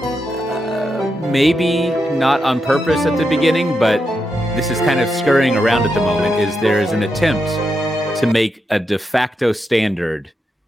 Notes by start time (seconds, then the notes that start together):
Already playing: C3 E4 G4
0.00 C2 B3 C5, triangle
0.05 B5
0.26 A3 A5
0.52 E4 G4 C5
0.98 G3 E4 G4 C5 G5
1.22 F3 F5
1.29 E3
1.33 E4
1.38 G4
1.42 E2 C5 E5
1.46 E3
1.94 E4 G4 C5
2.42 E4 G4 C5
2.65 E4 E6
2.72 F3
2.77 E4
2.81 A4
2.86 D4 C5
2.90 F2 D6
3.14 C4 C6
3.37 E4 A4 C5
3.84 B3 E4 A4 C5 B5
4.07 A3 A5
4.15 A2
4.19 F4
4.24 A4
4.28 F3 C5 F5
4.32 A1 F3
4.79 F4 A4 C5
5.25 F4 A4 C5
5.48 C4 C6
5.55 G#2
5.59 D#4
5.63 F#4
5.68 A#3 B4 A#5
5.72 G#1 A#3
5.95 G#3 G#5
6.18 F#4 B4 D#5
6.64 F#3 F#4 B4 D#5 F#5
6.88 E3 E5
6.94 G#2
6.98 D#4
7.03 F#4
7.07 D#3 C5
7.12 G#1 D#3 D#5
7.59 G#4 C5 F#5
8.05 G#4 C5 F#5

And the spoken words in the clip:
uh, maybe not on purpose at the beginning but this is kind of scurrying around at the moment is there is an attempt to make a de facto standard